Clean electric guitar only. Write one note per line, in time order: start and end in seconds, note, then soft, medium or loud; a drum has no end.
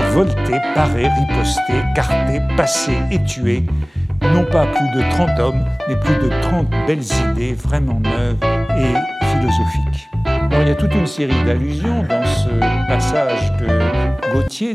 0.00 0.18 D4 medium
0.00 0.11 F4 loud
0.11 muted clean electric guitar stroke soft
0.24 muted clean electric guitar stroke soft
0.37 0.48 D4 medium
0.37 0.49 F4 medium
0.37 0.49 B4 medium
0.49 muted clean electric guitar stroke soft
0.63 0.74 D4 medium
0.63 0.75 F4 medium
0.63 0.77 B4 medium
0.76 0.92 D4 medium
0.76 0.89 F4 medium
0.76 0.89 D5 medium
0.90 muted clean electric guitar stroke soft
1.03 muted clean electric guitar stroke soft
1.18 muted clean electric guitar stroke medium
1.29 1.48 D4 medium
1.29 1.44 F4 medium
1.29 1.43 B4 medium
1.44 muted clean electric guitar stroke medium
1.55 muted clean electric guitar stroke soft
1.70 1.82 D4 medium
1.70 1.83 F4 medium
1.70 1.83 B4 medium
1.82 muted clean electric guitar stroke soft
1.97 muted clean electric guitar stroke soft
2.09 2.28 C4 medium
2.09 2.23 E4 loud
2.09 2.22 B4 loud
2.23 muted clean electric guitar stroke soft
2.36 muted clean electric guitar stroke soft
2.49 2.60 C4 soft
2.49 2.61 E4 medium
2.49 2.63 C5 medium
2.62 muted clean electric guitar stroke soft
2.75 2.86 C4 medium
2.75 2.87 E4 medium
2.75 2.88 B4 medium
2.87 3.03 C4 medium
2.87 3.02 E4 medium
2.87 3.02 C5 medium
3.02 muted clean electric guitar stroke soft
3.16 muted clean electric guitar stroke soft
3.30 muted clean electric guitar stroke soft
3.56 muted clean electric guitar stroke soft
3.68 muted clean electric guitar stroke soft
3.82 muted clean electric guitar stroke medium
4.10 muted clean electric guitar stroke soft
4.22 4.40 D4 medium
4.22 4.36 E4 medium
4.22 4.34 B4 loud
4.35 muted clean electric guitar stroke soft
4.47 muted clean electric guitar stroke soft
4.62 4.76 D4 soft
4.62 4.76 E4 medium
4.62 4.75 B4 medium
4.88 muted clean electric guitar stroke soft
4.99 5.18 D4 medium
4.99 5.15 E4 medium
4.99 5.13 B4 medium
5.15 muted clean electric guitar stroke soft
5.27 muted clean electric guitar stroke soft
5.40 muted clean electric guitar stroke soft
5.67 muted clean electric guitar stroke soft
5.93 muted clean electric guitar stroke soft
6.04 6.24 D4 medium
6.04 6.18 E4 medium
6.04 6.18 D5 medium
6.18 muted clean electric guitar stroke soft
6.31 6.50 E4 medium
6.31 6.46 G4 medium
6.31 6.45 D5 medium
6.46 muted clean electric guitar stroke soft
6.58 muted clean electric guitar stroke soft
6.72 6.86 E4 medium
6.72 6.86 G4 soft
6.72 6.86 C5 medium
6.98 muted clean electric guitar stroke soft
7.10 7.29 E4 loud
7.10 7.24 G4 loud
7.10 7.23 C5 loud
7.24 muted clean electric guitar stroke soft
7.37 muted clean electric guitar stroke soft
7.50 muted clean electric guitar stroke soft
7.77 muted clean electric guitar stroke soft
7.90 muted clean electric guitar stroke soft
8.04 8.16 E4 medium
8.04 8.16 G4 medium
8.04 8.17 C5 medium
8.17 muted clean electric guitar stroke soft
8.31 muted clean electric guitar stroke soft
8.42 8.61 E4 medium
8.42 8.57 G4 medium
8.42 8.56 C#5 loud
8.57 muted clean electric guitar stroke soft
8.69 muted clean electric guitar stroke soft
8.83 8.97 E4 soft
8.83 8.97 G4 medium
8.83 8.96 C#5 medium
9.09 muted clean electric guitar stroke soft
9.21 9.40 E4 medium
9.21 9.36 G4 medium
9.21 9.34 C#5 loud
9.35 muted clean electric guitar stroke medium
9.47 muted clean electric guitar stroke soft
9.61 muted clean electric guitar stroke soft
9.87 muted clean electric guitar stroke soft
10.13 muted clean electric guitar stroke soft
10.25 10.44 E4 medium
10.25 10.39 G4 medium
10.25 10.39 E5 medium
10.39 muted clean electric guitar stroke soft
10.51 10.72 D4 medium
10.51 10.65 F#4 medium
10.51 10.64 D5 medium
10.65 muted clean electric guitar stroke medium
10.78 muted clean electric guitar stroke soft
10.91 11.06 D4 medium
10.91 11.05 F#4 medium
10.91 11.05 C5 medium
11.18 muted clean electric guitar stroke medium
11.30 11.49 D4 loud
11.30 11.44 F#4 medium
11.30 11.43 C5 loud
11.44 muted clean electric guitar stroke medium
11.57 muted clean electric guitar stroke soft
11.71 muted clean electric guitar stroke soft
11.97 muted clean electric guitar stroke medium
12.09 muted clean electric guitar stroke soft
12.22 12.34 D4 medium
12.22 12.35 F#4 medium
12.22 12.35 C5 medium
12.35 muted clean electric guitar stroke soft
12.49 muted clean electric guitar stroke soft
12.62 12.80 C4 medium
12.62 12.77 F#4 medium
12.62 12.76 B4 medium
12.77 muted clean electric guitar stroke soft
12.88 13.02 C4 medium
12.88 13.01 F#4 medium
12.88 13.00 B4 medium
13.01 13.14 C4 medium
13.01 13.15 F#4 medium
13.01 13.15 B4 medium
13.15 muted clean electric guitar stroke soft
13.29 13.39 C4 medium
13.29 13.40 F#4 medium
13.29 13.41 B4 medium
13.40 muted clean electric guitar stroke soft
13.54 muted clean electric guitar stroke soft
13.66 muted clean electric guitar stroke soft
13.80 13.91 C4 medium
13.80 13.92 F#4 medium
13.80 13.92 B4 medium
13.92 14.08 C4 medium
13.92 14.07 F#4 medium
13.92 14.05 B4 medium
14.06 muted clean electric guitar stroke medium
14.18 muted clean electric guitar stroke soft
14.32 muted clean electric guitar stroke soft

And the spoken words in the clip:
volté, paré, riposté, carté, passé et tué, non pas plus de 30 hommes, mais plus de 30 belles idées vraiment neuves et philosophiques. Alors il y a toute une série d'allusions dans ce passage de Gautier,